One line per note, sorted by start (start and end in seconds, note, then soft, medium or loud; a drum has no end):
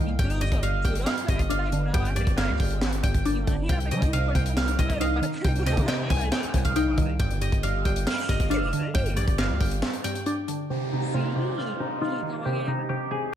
0.00 0.18 C2 loud
0.00 0.19 C3 medium
0.00 0.19 D#3 medium
0.00 0.19 D#4 medium
0.00 0.41 D#5 medium
0.00 0.62 F5 medium
0.00 0.19 G5 medium
0.19 0.50 G1 loud
0.19 0.39 G2 medium
0.19 0.84 G5 loud
0.19 kick loud
0.19 closed hi-hat medium
0.30 closed hi-hat medium
0.41 0.62 G2 medium
0.41 1.28 D#5 medium
0.41 closed hi-hat medium
0.52 0.83 G1 loud
0.52 kick loud
0.52 closed hi-hat medium
0.63 0.83 G2 medium
0.63 1.06 F5 medium
0.63 closed hi-hat medium
0.85 1.06 G1 loud
0.85 1.27 G2 medium
0.85 1.94 G5 medium
0.85 kick medium
0.85 closed hi-hat medium
0.95 closed hi-hat medium
1.07 1.50 F5 medium
1.07 snare loud
1.07 clap medium
1.18 closed hi-hat medium
1.28 1.91 G1 loud
1.28 1.92 G2 medium
1.28 2.22 D#5 medium
1.28 kick loud
1.28 closed hi-hat medium
1.39 kick loud
1.39 closed hi-hat medium
1.49 2.59 D4 medium
1.49 2.37 F5 medium
1.49 closed hi-hat medium
1.72 2.82 D3 medium
1.72 closed hi-hat medium
1.93 2.17 G1 loud
1.93 2.14 G2 medium
1.93 2.59 G5 loud
1.93 kick loud
1.93 closed hi-hat medium
2.05 closed hi-hat medium
2.16 2.26 A#1 loud
2.16 2.36 G2 medium
2.16 3.97 D5 medium
2.16 closed hi-hat medium
2.27 2.50 G1 loud
2.27 kick loud
2.27 closed hi-hat medium
2.38 2.59 G2 medium
2.38 4.04 F5 medium
2.38 snare loud
2.38 clap medium
2.49 2.59 D2 loud
2.60 2.83 G1 loud
2.60 3.02 G2 medium
2.60 3.03 G5 medium
2.60 kick medium
2.60 open hi-hat medium
2.71 closed hi-hat medium
2.82 2.94 G#1 loud
2.82 snare loud
2.82 clap medium
2.93 3.03 G1 loud
2.93 closed hi-hat medium
3.03 3.46 G1 loud
3.03 3.69 G2 medium
3.03 3.69 G5 medium
3.03 kick loud
3.03 closed hi-hat medium
3.14 kick loud
3.14 closed hi-hat medium
3.25 3.69 D4 loud
3.25 closed hi-hat medium
3.47 3.68 G1 loud
3.47 3.69 D3 medium
3.47 kick loud
3.47 closed hi-hat medium
3.69 3.93 C2 loud
3.69 3.90 C3 loud
3.69 4.35 G5 loud
3.69 kick loud
3.69 closed hi-hat medium
3.80 closed hi-hat medium
3.91 4.12 C3 medium
3.91 4.02 G3 loud
3.91 4.79 D#5 medium
3.91 closed hi-hat medium
4.02 4.34 C2 loud
4.02 kick loud
4.02 closed hi-hat medium
4.13 4.34 C3 medium
4.13 4.57 F5 medium
4.13 closed hi-hat medium
4.35 4.77 C2 loud
4.35 4.78 C3 medium
4.35 5.44 G5 medium
4.35 kick medium
4.35 closed hi-hat medium
4.46 closed hi-hat medium
4.57 5.00 F5 medium
4.57 snare loud
4.57 clap medium
4.68 closed hi-hat medium
4.79 5.21 C2 loud
4.79 5.44 C3 medium
4.79 5.66 D#5 medium
4.79 kick loud
4.79 closed hi-hat medium
4.90 kick loud
4.90 closed hi-hat medium
5.00 6.10 D#4 loud
5.00 6.65 F5 medium
5.00 closed hi-hat medium
5.22 6.32 D#3 medium
5.22 closed hi-hat medium
5.44 5.68 C2 loud
5.44 5.66 C3 loud
5.44 5.88 G5 medium
5.44 kick loud
5.44 closed hi-hat medium
5.56 closed hi-hat medium
5.66 5.77 D2 loud
5.66 5.87 C3 medium
5.66 7.41 D#5 medium
5.66 closed hi-hat medium
5.77 6.09 C3 loud
5.77 kick loud
5.77 closed hi-hat medium
5.88 6.09 C3 medium
5.88 6.16 G5 medium
5.88 snare loud
5.88 clap medium
6.10 6.31 C2 loud
6.10 6.52 C3 medium
6.10 6.38 G#5 medium
6.10 kick medium
6.10 open hi-hat medium
6.21 closed hi-hat medium
6.32 6.75 G5 medium
6.32 snare loud
6.32 clap medium
6.43 closed hi-hat medium
6.54 6.88 C2 loud
6.54 7.19 C3 medium
6.54 kick loud
6.54 closed hi-hat medium
6.65 7.63 F5 medium
6.65 kick loud
6.65 closed hi-hat medium
6.76 7.20 D#4 loud
6.76 7.19 G5 medium
6.76 closed hi-hat medium
6.87 6.97 A#1 loud
6.98 7.19 C2 loud
6.98 7.20 D#3 medium
6.98 kick loud
6.98 closed hi-hat medium
7.20 7.51 G1 loud
7.20 7.40 G2 medium
7.20 7.85 G5 loud
7.20 kick loud
7.20 closed hi-hat medium
7.31 closed hi-hat medium
7.41 7.63 G2 medium
7.41 8.29 D#5 medium
7.41 closed hi-hat medium
7.52 7.84 G1 loud
7.52 kick loud
7.52 closed hi-hat medium
7.63 7.84 G2 medium
7.63 8.07 F5 medium
7.63 closed hi-hat medium
7.85 8.06 G1 loud
7.85 8.27 G2 medium
7.85 8.94 G5 medium
7.85 kick medium
7.85 closed hi-hat medium
7.96 closed hi-hat medium
8.07 8.50 F5 medium
8.07 snare loud
8.07 clap medium
8.18 closed hi-hat medium
8.29 8.39 G1 loud
8.29 8.93 G2 medium
8.29 9.23 D#5 medium
8.29 kick loud
8.29 closed hi-hat medium
8.40 8.63 G1 loud
8.40 kick loud
8.40 closed hi-hat medium
8.50 9.60 D4 medium
8.50 9.38 F5 medium
8.50 closed hi-hat medium
8.62 8.72 F1 loud
8.73 9.83 D3 medium
8.73 closed hi-hat medium
8.94 9.18 G1 loud
8.94 9.15 G2 medium
8.94 9.60 G5 loud
8.94 kick loud
8.94 closed hi-hat medium
9.06 closed hi-hat medium
9.16 9.27 A#1 loud
9.16 9.37 G2 medium
9.16 10.98 D5 medium
9.16 closed hi-hat medium
9.28 9.51 G1 loud
9.28 kick loud
9.28 closed hi-hat medium
9.38 9.60 G2 medium
9.38 11.05 F5 medium
9.38 snare loud
9.38 clap medium
9.50 9.60 D2 loud
9.60 9.82 G1 loud
9.60 10.03 G2 medium
9.60 10.04 G5 medium
9.60 kick loud
9.60 open hi-hat medium
9.71 closed hi-hat medium
9.82 snare loud
9.82 clap medium
9.93 closed hi-hat medium
10.04 10.70 G2 medium
10.04 11.59 G5 medium
10.04 closed hi-hat medium
10.15 closed hi-hat medium
10.26 10.70 D4 loud
10.26 closed hi-hat medium
10.48 10.70 D3 medium
10.48 closed hi-hat medium
10.70 10.91 C3 medium
10.70 11.35 G4 medium
10.70 downlifter medium
10.92 11.13 C3 medium
10.92 11.79 D#4 medium
11.14 11.35 C3 medium
11.14 11.57 F4 medium
11.36 11.79 C3 medium
11.36 12.45 G4 medium
11.58 12.01 F4 medium
11.79 12.44 C3 medium
11.79 12.66 D#4 medium
12.01 13.11 D#4 medium
12.01 13.34 F4 medium
12.22 13.32 D#3 medium
12.45 12.66 C3 loud
12.45 12.89 G4 medium
12.67 12.88 C3 medium
12.67 13.34 D#4 medium
12.89 13.10 C3 medium
12.89 13.17 G4 medium
13.11 13.34 C3 medium
13.11 13.34 G#4 medium